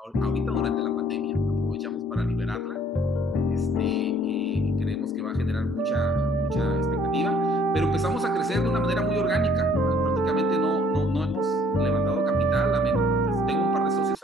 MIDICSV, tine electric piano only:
0, 0, Header, 1, 2, 480
1, 0, Start_track
1, 0, Key_signature, -3, "minor"
1, 0, Tempo, 798935
1, 93, Time_signature, 4, 2, 24, 8
1, 8501, End_track
2, 0, Start_track
2, 0, Title_t, "Tine electric piano"
2, 0, Program_c, 0, 4
2, 87, Note_on_c, 0, 58, 75
2, 90, Note_on_c, 0, 62, 63
2, 93, Note_on_c, 0, 63, 62
2, 98, Note_on_c, 0, 65, 64
2, 102, Note_on_c, 0, 67, 81
2, 216, Control_c, 0, 64, 127
2, 289, Note_off_c, 0, 58, 0
2, 291, Note_off_c, 0, 62, 0
2, 292, Note_off_c, 0, 63, 0
2, 295, Note_off_c, 0, 65, 0
2, 297, Note_off_c, 0, 67, 0
2, 327, Note_on_c, 0, 58, 81
2, 330, Note_on_c, 0, 62, 67
2, 334, Note_on_c, 0, 63, 68
2, 337, Note_on_c, 0, 65, 70
2, 342, Note_on_c, 0, 67, 89
2, 1127, Note_off_c, 0, 58, 0
2, 1129, Note_off_c, 0, 62, 0
2, 1131, Note_off_c, 0, 63, 0
2, 1133, Note_off_c, 0, 65, 0
2, 1135, Note_off_c, 0, 67, 0
2, 1532, Note_on_c, 0, 70, 56
2, 1647, Note_off_c, 0, 70, 0
2, 1655, Note_on_c, 0, 74, 59
2, 1769, Note_off_c, 0, 74, 0
2, 1775, Note_on_c, 0, 72, 63
2, 1889, Note_off_c, 0, 72, 0
2, 1897, Note_on_c, 0, 70, 53
2, 2005, Note_on_c, 0, 57, 71
2, 2011, Note_on_c, 0, 60, 65
2, 2014, Note_on_c, 0, 62, 64
2, 2018, Note_on_c, 0, 63, 63
2, 2021, Note_on_c, 0, 67, 77
2, 2022, Control_c, 0, 64, 0
2, 2113, Control_c, 0, 64, 127
2, 2124, Note_off_c, 0, 70, 0
2, 2209, Note_off_c, 0, 57, 0
2, 2212, Note_off_c, 0, 60, 0
2, 2214, Note_off_c, 0, 62, 0
2, 2216, Note_off_c, 0, 63, 0
2, 2217, Note_off_c, 0, 67, 0
2, 2250, Note_on_c, 0, 57, 79
2, 2255, Note_on_c, 0, 60, 71
2, 2258, Note_on_c, 0, 62, 74
2, 2261, Note_on_c, 0, 63, 67
2, 2264, Note_on_c, 0, 69, 80
2, 3049, Note_off_c, 0, 57, 0
2, 3052, Note_off_c, 0, 60, 0
2, 3053, Note_off_c, 0, 62, 0
2, 3055, Note_off_c, 0, 63, 0
2, 3057, Note_off_c, 0, 69, 0
2, 3929, Note_on_c, 0, 53, 62
2, 3934, Note_on_c, 0, 58, 57
2, 3938, Note_on_c, 0, 62, 53
2, 3941, Note_on_c, 0, 63, 60
2, 3944, Control_c, 0, 64, 0
2, 3946, Note_on_c, 0, 67, 68
2, 4037, Control_c, 0, 64, 127
2, 4231, Note_off_c, 0, 53, 0
2, 4234, Note_off_c, 0, 58, 0
2, 4235, Note_off_c, 0, 62, 0
2, 4237, Note_off_c, 0, 63, 0
2, 4239, Note_off_c, 0, 67, 0
2, 4285, Note_on_c, 0, 53, 60
2, 4289, Note_on_c, 0, 58, 52
2, 4294, Note_on_c, 0, 62, 52
2, 4298, Note_on_c, 0, 63, 54
2, 4301, Note_on_c, 0, 67, 61
2, 4987, Note_off_c, 0, 53, 0
2, 4990, Note_off_c, 0, 58, 0
2, 4992, Note_off_c, 0, 62, 0
2, 4994, Note_off_c, 0, 63, 0
2, 4995, Note_off_c, 0, 67, 0
2, 5127, Note_on_c, 0, 53, 60
2, 5130, Note_on_c, 0, 58, 54
2, 5135, Note_on_c, 0, 60, 56
2, 5138, Note_on_c, 0, 63, 57
2, 5142, Note_on_c, 0, 67, 69
2, 5729, Note_off_c, 0, 53, 0
2, 5730, Note_off_c, 0, 58, 0
2, 5733, Note_off_c, 0, 60, 0
2, 5734, Note_off_c, 0, 63, 0
2, 5736, Note_off_c, 0, 67, 0
2, 5848, Note_on_c, 0, 55, 62
2, 5852, Note_on_c, 0, 60, 58
2, 5857, Note_on_c, 0, 62, 58
2, 5861, Note_on_c, 0, 63, 60
2, 5864, Control_c, 0, 64, 0
2, 5864, Note_on_c, 0, 69, 67
2, 5962, Control_c, 0, 64, 127
2, 6151, Note_off_c, 0, 55, 0
2, 6152, Note_off_c, 0, 60, 0
2, 6155, Note_off_c, 0, 62, 0
2, 6157, Note_off_c, 0, 63, 0
2, 6158, Note_off_c, 0, 69, 0
2, 6209, Note_on_c, 0, 55, 63
2, 6214, Note_on_c, 0, 60, 58
2, 6216, Note_on_c, 0, 62, 57
2, 6222, Note_on_c, 0, 63, 52
2, 6225, Note_on_c, 0, 72, 67
2, 6909, Note_off_c, 0, 55, 0
2, 6912, Note_off_c, 0, 60, 0
2, 6913, Note_off_c, 0, 62, 0
2, 6916, Note_off_c, 0, 63, 0
2, 6917, Note_off_c, 0, 72, 0
2, 7049, Note_on_c, 0, 55, 63
2, 7052, Note_on_c, 0, 60, 59
2, 7056, Note_on_c, 0, 62, 54
2, 7061, Note_on_c, 0, 63, 55
2, 7063, Note_on_c, 0, 69, 73
2, 7649, Note_off_c, 0, 55, 0
2, 7651, Note_off_c, 0, 60, 0
2, 7653, Note_off_c, 0, 62, 0
2, 7655, Note_off_c, 0, 63, 0
2, 7657, Note_off_c, 0, 69, 0
2, 7765, Note_on_c, 0, 55, 63
2, 7771, Note_on_c, 0, 60, 57
2, 7773, Note_on_c, 0, 62, 56
2, 7778, Note_on_c, 0, 65, 57
2, 7781, Note_on_c, 0, 70, 70
2, 7783, Control_c, 0, 64, 0
2, 7873, Control_c, 0, 64, 127
2, 8069, Note_off_c, 0, 55, 0
2, 8072, Note_off_c, 0, 60, 0
2, 8073, Note_off_c, 0, 62, 0
2, 8076, Note_off_c, 0, 65, 0
2, 8077, Note_off_c, 0, 70, 0
2, 8127, Note_on_c, 0, 55, 63
2, 8129, Note_on_c, 0, 60, 55
2, 8136, Note_on_c, 0, 62, 61
2, 8140, Note_on_c, 0, 65, 58
2, 8142, Note_on_c, 0, 70, 66
2, 8501, Note_off_c, 0, 55, 0
2, 8501, Note_off_c, 0, 60, 0
2, 8501, Note_off_c, 0, 62, 0
2, 8501, Note_off_c, 0, 65, 0
2, 8501, Note_off_c, 0, 70, 0
2, 8501, End_track
0, 0, End_of_file